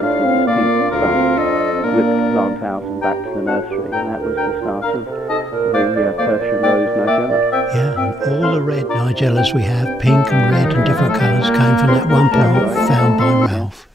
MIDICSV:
0, 0, Header, 1, 6, 480
1, 0, Start_track
1, 0, Tempo, 448766
1, 30, Time_signature, 2, 2, 24, 8
1, 1470, Tempo, 465477
1, 3870, Tempo, 449438
1, 8670, Tempo, 469116
1, 10590, Tempo, 448096
1, 14222, End_track
2, 0, Start_track
2, 0, Title_t, "Flute"
2, 0, Program_c, 0, 73
2, 27, Note_on_c, 0, 77, 59
2, 503, Note_off_c, 0, 77, 0
2, 510, Note_on_c, 0, 77, 60
2, 978, Note_off_c, 0, 77, 0
2, 996, Note_on_c, 0, 77, 73
2, 1472, Note_on_c, 0, 75, 64
2, 1488, Note_off_c, 0, 77, 0
2, 1951, Note_off_c, 0, 75, 0
2, 1957, Note_on_c, 0, 74, 55
2, 2672, Note_off_c, 0, 74, 0
2, 3159, Note_on_c, 0, 82, 36
2, 3271, Note_off_c, 0, 82, 0
2, 3638, Note_on_c, 0, 81, 34
2, 3746, Note_off_c, 0, 81, 0
2, 4114, Note_on_c, 0, 82, 39
2, 4226, Note_off_c, 0, 82, 0
2, 4595, Note_on_c, 0, 82, 36
2, 4707, Note_off_c, 0, 82, 0
2, 5079, Note_on_c, 0, 82, 40
2, 5192, Note_off_c, 0, 82, 0
2, 5562, Note_on_c, 0, 81, 45
2, 5673, Note_off_c, 0, 81, 0
2, 6038, Note_on_c, 0, 77, 45
2, 6148, Note_off_c, 0, 77, 0
2, 6513, Note_on_c, 0, 77, 46
2, 6625, Note_off_c, 0, 77, 0
2, 6993, Note_on_c, 0, 79, 55
2, 7103, Note_off_c, 0, 79, 0
2, 7467, Note_on_c, 0, 79, 57
2, 7579, Note_off_c, 0, 79, 0
2, 7948, Note_on_c, 0, 79, 55
2, 8060, Note_off_c, 0, 79, 0
2, 8429, Note_on_c, 0, 79, 51
2, 8540, Note_off_c, 0, 79, 0
2, 8910, Note_on_c, 0, 84, 51
2, 9015, Note_off_c, 0, 84, 0
2, 9381, Note_on_c, 0, 82, 36
2, 9492, Note_off_c, 0, 82, 0
2, 9866, Note_on_c, 0, 79, 36
2, 9980, Note_off_c, 0, 79, 0
2, 10355, Note_on_c, 0, 79, 33
2, 10465, Note_off_c, 0, 79, 0
2, 10588, Note_on_c, 0, 81, 57
2, 10815, Note_off_c, 0, 81, 0
2, 10835, Note_on_c, 0, 79, 60
2, 11066, Note_off_c, 0, 79, 0
2, 11072, Note_on_c, 0, 77, 57
2, 11188, Note_on_c, 0, 75, 44
2, 11204, Note_off_c, 0, 77, 0
2, 11295, Note_off_c, 0, 75, 0
2, 11301, Note_on_c, 0, 76, 49
2, 11536, Note_off_c, 0, 76, 0
2, 11543, Note_on_c, 0, 77, 66
2, 11601, Note_off_c, 0, 77, 0
2, 11672, Note_on_c, 0, 81, 58
2, 11778, Note_off_c, 0, 81, 0
2, 11785, Note_on_c, 0, 79, 53
2, 12028, Note_on_c, 0, 82, 62
2, 12044, Note_off_c, 0, 79, 0
2, 12514, Note_off_c, 0, 82, 0
2, 12522, Note_on_c, 0, 84, 73
2, 12586, Note_off_c, 0, 84, 0
2, 12755, Note_on_c, 0, 82, 73
2, 12990, Note_on_c, 0, 81, 71
2, 13006, Note_off_c, 0, 82, 0
2, 13115, Note_on_c, 0, 77, 56
2, 13131, Note_off_c, 0, 81, 0
2, 13220, Note_off_c, 0, 77, 0
2, 13227, Note_on_c, 0, 79, 55
2, 13291, Note_off_c, 0, 79, 0
2, 13458, Note_on_c, 0, 81, 84
2, 13568, Note_off_c, 0, 81, 0
2, 13574, Note_on_c, 0, 82, 68
2, 13697, Note_on_c, 0, 81, 75
2, 13713, Note_off_c, 0, 82, 0
2, 13931, Note_on_c, 0, 84, 74
2, 13947, Note_off_c, 0, 81, 0
2, 14222, Note_off_c, 0, 84, 0
2, 14222, End_track
3, 0, Start_track
3, 0, Title_t, "Oboe"
3, 0, Program_c, 1, 68
3, 29, Note_on_c, 1, 77, 50
3, 498, Note_off_c, 1, 77, 0
3, 502, Note_on_c, 1, 74, 70
3, 969, Note_off_c, 1, 74, 0
3, 975, Note_on_c, 1, 70, 60
3, 1471, Note_on_c, 1, 69, 70
3, 1486, Note_off_c, 1, 70, 0
3, 1947, Note_on_c, 1, 70, 52
3, 1962, Note_off_c, 1, 69, 0
3, 2681, Note_off_c, 1, 70, 0
3, 3166, Note_on_c, 1, 79, 41
3, 3248, Note_off_c, 1, 79, 0
3, 3632, Note_on_c, 1, 78, 37
3, 3715, Note_off_c, 1, 78, 0
3, 4104, Note_on_c, 1, 79, 43
3, 4191, Note_off_c, 1, 79, 0
3, 4584, Note_on_c, 1, 79, 35
3, 4672, Note_off_c, 1, 79, 0
3, 5064, Note_on_c, 1, 77, 45
3, 5154, Note_off_c, 1, 77, 0
3, 5568, Note_on_c, 1, 75, 47
3, 5649, Note_off_c, 1, 75, 0
3, 6044, Note_on_c, 1, 74, 53
3, 6125, Note_off_c, 1, 74, 0
3, 6517, Note_on_c, 1, 74, 47
3, 6599, Note_off_c, 1, 74, 0
3, 6999, Note_on_c, 1, 74, 51
3, 7079, Note_off_c, 1, 74, 0
3, 7471, Note_on_c, 1, 74, 53
3, 7554, Note_off_c, 1, 74, 0
3, 7951, Note_on_c, 1, 76, 55
3, 8034, Note_off_c, 1, 76, 0
3, 8417, Note_on_c, 1, 76, 46
3, 8505, Note_off_c, 1, 76, 0
3, 8901, Note_on_c, 1, 77, 50
3, 8983, Note_off_c, 1, 77, 0
3, 9389, Note_on_c, 1, 74, 42
3, 9470, Note_off_c, 1, 74, 0
3, 9872, Note_on_c, 1, 79, 37
3, 9956, Note_off_c, 1, 79, 0
3, 10362, Note_on_c, 1, 79, 34
3, 10442, Note_off_c, 1, 79, 0
3, 10592, Note_on_c, 1, 69, 59
3, 10826, Note_on_c, 1, 67, 61
3, 10842, Note_off_c, 1, 69, 0
3, 11056, Note_off_c, 1, 67, 0
3, 11062, Note_on_c, 1, 65, 59
3, 11119, Note_off_c, 1, 65, 0
3, 11187, Note_on_c, 1, 63, 52
3, 11297, Note_off_c, 1, 63, 0
3, 11304, Note_on_c, 1, 64, 56
3, 11553, Note_on_c, 1, 65, 63
3, 11569, Note_off_c, 1, 64, 0
3, 11668, Note_off_c, 1, 65, 0
3, 11674, Note_on_c, 1, 69, 58
3, 11788, Note_off_c, 1, 69, 0
3, 11794, Note_on_c, 1, 67, 58
3, 11903, Note_off_c, 1, 67, 0
3, 12030, Note_on_c, 1, 58, 72
3, 12505, Note_off_c, 1, 58, 0
3, 12515, Note_on_c, 1, 70, 44
3, 12624, Note_off_c, 1, 70, 0
3, 12751, Note_on_c, 1, 70, 56
3, 12860, Note_off_c, 1, 70, 0
3, 12995, Note_on_c, 1, 70, 56
3, 13104, Note_off_c, 1, 70, 0
3, 13229, Note_on_c, 1, 70, 45
3, 13339, Note_off_c, 1, 70, 0
3, 13459, Note_on_c, 1, 69, 60
3, 13570, Note_off_c, 1, 69, 0
3, 13699, Note_on_c, 1, 69, 57
3, 13809, Note_off_c, 1, 69, 0
3, 13933, Note_on_c, 1, 69, 64
3, 14044, Note_off_c, 1, 69, 0
3, 14167, Note_on_c, 1, 69, 55
3, 14222, Note_off_c, 1, 69, 0
3, 14222, End_track
4, 0, Start_track
4, 0, Title_t, "Clarinet"
4, 0, Program_c, 2, 71
4, 38, Note_on_c, 2, 65, 54
4, 509, Note_off_c, 2, 65, 0
4, 515, Note_on_c, 2, 65, 75
4, 1955, Note_on_c, 2, 62, 55
4, 1971, Note_off_c, 2, 65, 0
4, 2685, Note_off_c, 2, 62, 0
4, 2920, Note_on_c, 2, 62, 46
4, 3152, Note_on_c, 2, 67, 42
4, 3168, Note_off_c, 2, 62, 0
4, 3395, Note_off_c, 2, 67, 0
4, 3401, Note_on_c, 2, 66, 43
4, 3626, Note_off_c, 2, 66, 0
4, 3632, Note_on_c, 2, 66, 44
4, 3738, Note_off_c, 2, 66, 0
4, 3874, Note_on_c, 2, 67, 52
4, 3982, Note_off_c, 2, 67, 0
4, 4117, Note_on_c, 2, 69, 43
4, 4225, Note_off_c, 2, 69, 0
4, 4361, Note_on_c, 2, 70, 54
4, 4830, Note_off_c, 2, 70, 0
4, 4842, Note_on_c, 2, 65, 46
4, 4950, Note_off_c, 2, 65, 0
4, 5092, Note_on_c, 2, 70, 54
4, 5198, Note_off_c, 2, 70, 0
4, 5344, Note_on_c, 2, 69, 55
4, 5568, Note_off_c, 2, 69, 0
4, 5581, Note_on_c, 2, 69, 55
4, 5684, Note_off_c, 2, 69, 0
4, 5807, Note_on_c, 2, 70, 67
4, 6037, Note_off_c, 2, 70, 0
4, 6046, Note_on_c, 2, 72, 62
4, 6275, Note_off_c, 2, 72, 0
4, 6282, Note_on_c, 2, 74, 61
4, 6388, Note_off_c, 2, 74, 0
4, 6523, Note_on_c, 2, 72, 65
4, 6755, Note_on_c, 2, 74, 59
4, 6772, Note_off_c, 2, 72, 0
4, 7464, Note_off_c, 2, 74, 0
4, 7471, Note_on_c, 2, 76, 69
4, 7578, Note_off_c, 2, 76, 0
4, 7710, Note_on_c, 2, 74, 78
4, 7940, Note_off_c, 2, 74, 0
4, 7946, Note_on_c, 2, 72, 61
4, 8189, Note_on_c, 2, 70, 67
4, 8205, Note_off_c, 2, 72, 0
4, 8429, Note_off_c, 2, 70, 0
4, 8672, Note_on_c, 2, 72, 68
4, 8778, Note_off_c, 2, 72, 0
4, 8788, Note_on_c, 2, 69, 57
4, 9033, Note_on_c, 2, 65, 48
4, 9048, Note_off_c, 2, 69, 0
4, 9141, Note_off_c, 2, 65, 0
4, 9147, Note_on_c, 2, 67, 54
4, 9374, Note_off_c, 2, 67, 0
4, 9380, Note_on_c, 2, 65, 50
4, 9489, Note_off_c, 2, 65, 0
4, 9614, Note_on_c, 2, 64, 42
4, 10097, Note_off_c, 2, 64, 0
4, 10587, Note_on_c, 2, 57, 61
4, 10697, Note_off_c, 2, 57, 0
4, 10829, Note_on_c, 2, 55, 53
4, 11075, Note_on_c, 2, 53, 59
4, 11091, Note_off_c, 2, 55, 0
4, 11193, Note_off_c, 2, 53, 0
4, 11200, Note_on_c, 2, 51, 50
4, 11309, Note_off_c, 2, 51, 0
4, 11316, Note_on_c, 2, 52, 53
4, 11425, Note_off_c, 2, 52, 0
4, 11566, Note_on_c, 2, 53, 55
4, 11619, Note_off_c, 2, 53, 0
4, 11682, Note_on_c, 2, 57, 54
4, 11799, Note_off_c, 2, 57, 0
4, 11809, Note_on_c, 2, 55, 52
4, 12039, Note_off_c, 2, 55, 0
4, 12051, Note_on_c, 2, 58, 61
4, 12516, Note_off_c, 2, 58, 0
4, 12526, Note_on_c, 2, 67, 53
4, 12632, Note_off_c, 2, 67, 0
4, 12757, Note_on_c, 2, 67, 50
4, 12865, Note_off_c, 2, 67, 0
4, 13004, Note_on_c, 2, 67, 53
4, 13111, Note_off_c, 2, 67, 0
4, 13242, Note_on_c, 2, 67, 51
4, 13349, Note_off_c, 2, 67, 0
4, 13479, Note_on_c, 2, 65, 51
4, 13586, Note_off_c, 2, 65, 0
4, 13708, Note_on_c, 2, 65, 51
4, 13816, Note_off_c, 2, 65, 0
4, 13947, Note_on_c, 2, 65, 56
4, 14055, Note_off_c, 2, 65, 0
4, 14181, Note_on_c, 2, 65, 57
4, 14222, Note_off_c, 2, 65, 0
4, 14222, End_track
5, 0, Start_track
5, 0, Title_t, "French horn"
5, 0, Program_c, 3, 60
5, 30, Note_on_c, 3, 62, 88
5, 261, Note_on_c, 3, 60, 82
5, 277, Note_off_c, 3, 62, 0
5, 501, Note_on_c, 3, 58, 87
5, 517, Note_off_c, 3, 60, 0
5, 869, Note_on_c, 3, 62, 67
5, 885, Note_off_c, 3, 58, 0
5, 987, Note_off_c, 3, 62, 0
5, 1227, Note_on_c, 3, 60, 81
5, 1482, Note_on_c, 3, 62, 71
5, 1498, Note_off_c, 3, 60, 0
5, 1830, Note_off_c, 3, 62, 0
5, 1837, Note_on_c, 3, 60, 58
5, 1942, Note_off_c, 3, 60, 0
5, 1949, Note_on_c, 3, 58, 80
5, 2667, Note_off_c, 3, 58, 0
5, 3171, Note_on_c, 3, 62, 35
5, 3251, Note_off_c, 3, 62, 0
5, 3636, Note_on_c, 3, 60, 35
5, 3718, Note_off_c, 3, 60, 0
5, 4117, Note_on_c, 3, 62, 34
5, 4200, Note_off_c, 3, 62, 0
5, 4596, Note_on_c, 3, 62, 37
5, 4680, Note_off_c, 3, 62, 0
5, 5080, Note_on_c, 3, 62, 42
5, 5165, Note_off_c, 3, 62, 0
5, 5568, Note_on_c, 3, 63, 39
5, 5649, Note_off_c, 3, 63, 0
5, 6042, Note_on_c, 3, 58, 40
5, 6124, Note_off_c, 3, 58, 0
5, 6524, Note_on_c, 3, 58, 52
5, 6604, Note_off_c, 3, 58, 0
5, 6997, Note_on_c, 3, 58, 53
5, 7078, Note_off_c, 3, 58, 0
5, 7480, Note_on_c, 3, 58, 49
5, 7560, Note_off_c, 3, 58, 0
5, 7958, Note_on_c, 3, 60, 47
5, 8038, Note_off_c, 3, 60, 0
5, 8431, Note_on_c, 3, 60, 52
5, 8513, Note_off_c, 3, 60, 0
5, 8903, Note_on_c, 3, 60, 49
5, 8984, Note_off_c, 3, 60, 0
5, 9377, Note_on_c, 3, 62, 42
5, 9462, Note_off_c, 3, 62, 0
5, 9862, Note_on_c, 3, 60, 37
5, 9949, Note_off_c, 3, 60, 0
5, 10350, Note_on_c, 3, 60, 39
5, 10434, Note_off_c, 3, 60, 0
5, 10582, Note_on_c, 3, 57, 70
5, 10693, Note_off_c, 3, 57, 0
5, 10830, Note_on_c, 3, 55, 64
5, 11070, Note_on_c, 3, 53, 65
5, 11086, Note_off_c, 3, 55, 0
5, 11188, Note_on_c, 3, 51, 56
5, 11204, Note_off_c, 3, 53, 0
5, 11316, Note_on_c, 3, 52, 63
5, 11332, Note_off_c, 3, 51, 0
5, 11551, Note_off_c, 3, 52, 0
5, 11557, Note_on_c, 3, 53, 67
5, 11673, Note_off_c, 3, 53, 0
5, 11679, Note_on_c, 3, 57, 62
5, 11792, Note_on_c, 3, 55, 55
5, 11808, Note_off_c, 3, 57, 0
5, 12028, Note_off_c, 3, 55, 0
5, 12034, Note_on_c, 3, 58, 71
5, 12507, Note_off_c, 3, 58, 0
5, 12516, Note_on_c, 3, 60, 84
5, 12625, Note_off_c, 3, 60, 0
5, 12763, Note_on_c, 3, 58, 65
5, 12870, Note_off_c, 3, 58, 0
5, 12994, Note_on_c, 3, 57, 84
5, 13117, Note_on_c, 3, 53, 76
5, 13133, Note_off_c, 3, 57, 0
5, 13237, Note_on_c, 3, 55, 67
5, 13253, Note_off_c, 3, 53, 0
5, 13476, Note_off_c, 3, 55, 0
5, 13484, Note_on_c, 3, 57, 86
5, 13597, Note_off_c, 3, 57, 0
5, 13604, Note_on_c, 3, 58, 77
5, 13656, Note_off_c, 3, 58, 0
5, 13728, Note_on_c, 3, 57, 82
5, 13960, Note_on_c, 3, 60, 98
5, 13976, Note_off_c, 3, 57, 0
5, 14222, Note_off_c, 3, 60, 0
5, 14222, End_track
6, 0, Start_track
6, 0, Title_t, "Bassoon"
6, 0, Program_c, 4, 70
6, 32, Note_on_c, 4, 45, 68
6, 499, Note_off_c, 4, 45, 0
6, 511, Note_on_c, 4, 46, 61
6, 978, Note_off_c, 4, 46, 0
6, 988, Note_on_c, 4, 38, 76
6, 1475, Note_on_c, 4, 41, 64
6, 1490, Note_off_c, 4, 38, 0
6, 1954, Note_on_c, 4, 46, 60
6, 1969, Note_off_c, 4, 41, 0
6, 2685, Note_off_c, 4, 46, 0
6, 2930, Note_on_c, 4, 43, 40
6, 3324, Note_off_c, 4, 43, 0
6, 3402, Note_on_c, 4, 45, 38
6, 3793, Note_off_c, 4, 45, 0
6, 3866, Note_on_c, 4, 43, 40
6, 4271, Note_off_c, 4, 43, 0
6, 4348, Note_on_c, 4, 38, 44
6, 4753, Note_off_c, 4, 38, 0
6, 4837, Note_on_c, 4, 46, 43
6, 5241, Note_off_c, 4, 46, 0
6, 5325, Note_on_c, 4, 48, 44
6, 5722, Note_off_c, 4, 48, 0
6, 5806, Note_on_c, 4, 46, 55
6, 6200, Note_off_c, 4, 46, 0
6, 6278, Note_on_c, 4, 41, 52
6, 6674, Note_off_c, 4, 41, 0
6, 6758, Note_on_c, 4, 46, 59
6, 7152, Note_off_c, 4, 46, 0
6, 7232, Note_on_c, 4, 46, 55
6, 7630, Note_off_c, 4, 46, 0
6, 7707, Note_on_c, 4, 46, 57
6, 8107, Note_off_c, 4, 46, 0
6, 8193, Note_on_c, 4, 46, 57
6, 8591, Note_off_c, 4, 46, 0
6, 8670, Note_on_c, 4, 45, 57
6, 9058, Note_off_c, 4, 45, 0
6, 9134, Note_on_c, 4, 46, 47
6, 9539, Note_off_c, 4, 46, 0
6, 9623, Note_on_c, 4, 48, 45
6, 10030, Note_off_c, 4, 48, 0
6, 10112, Note_on_c, 4, 43, 42
6, 10511, Note_off_c, 4, 43, 0
6, 10598, Note_on_c, 4, 45, 66
6, 10837, Note_on_c, 4, 43, 58
6, 10853, Note_off_c, 4, 45, 0
6, 11082, Note_on_c, 4, 41, 60
6, 11098, Note_off_c, 4, 43, 0
6, 11193, Note_off_c, 4, 41, 0
6, 11199, Note_on_c, 4, 39, 50
6, 11310, Note_off_c, 4, 39, 0
6, 11317, Note_on_c, 4, 40, 54
6, 11554, Note_off_c, 4, 40, 0
6, 11562, Note_on_c, 4, 41, 70
6, 11684, Note_on_c, 4, 45, 55
6, 11700, Note_off_c, 4, 41, 0
6, 11794, Note_off_c, 4, 45, 0
6, 11800, Note_on_c, 4, 43, 54
6, 12037, Note_on_c, 4, 46, 62
6, 12053, Note_off_c, 4, 43, 0
6, 12377, Note_off_c, 4, 46, 0
6, 12520, Note_on_c, 4, 40, 68
6, 12628, Note_off_c, 4, 40, 0
6, 12755, Note_on_c, 4, 40, 54
6, 12863, Note_off_c, 4, 40, 0
6, 13001, Note_on_c, 4, 40, 58
6, 13108, Note_off_c, 4, 40, 0
6, 13240, Note_on_c, 4, 40, 63
6, 13347, Note_off_c, 4, 40, 0
6, 13476, Note_on_c, 4, 41, 62
6, 13583, Note_off_c, 4, 41, 0
6, 13711, Note_on_c, 4, 41, 60
6, 13818, Note_off_c, 4, 41, 0
6, 13947, Note_on_c, 4, 41, 65
6, 14055, Note_off_c, 4, 41, 0
6, 14186, Note_on_c, 4, 41, 58
6, 14222, Note_off_c, 4, 41, 0
6, 14222, End_track
0, 0, End_of_file